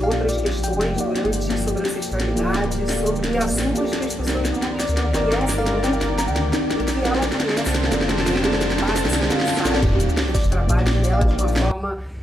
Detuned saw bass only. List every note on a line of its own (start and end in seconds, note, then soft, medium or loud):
0.00 0.74 A#1 medium
0.73 0.97 F1 medium
1.25 1.49 G1 loud
1.50 1.75 G1 loud
2.12 2.36 A1 medium
2.37 3.52 D1 medium
3.50 3.74 A1 medium
4.20 4.27 C2 medium
4.28 4.53 C2 loud
4.89 5.13 D2 medium
5.14 6.29 G1 loud
6.28 6.52 D2 loud
6.80 7.04 A#1 loud
7.05 7.30 A#1 loud
7.66 7.91 C2 medium
7.92 9.07 F1 loud
9.05 9.29 C2 medium
9.65 9.81 A#1 medium
9.83 10.08 D#1 loud
10.44 10.68 F1 medium
10.69 11.72 A#1 loud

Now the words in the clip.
outras questões durante sobre ancestralidade, sobre assuntos que as pessoas normalmente não conhecem muito e que ela conhece como ninguém e passa essa mensagem em todos os trabalhos dela de uma forma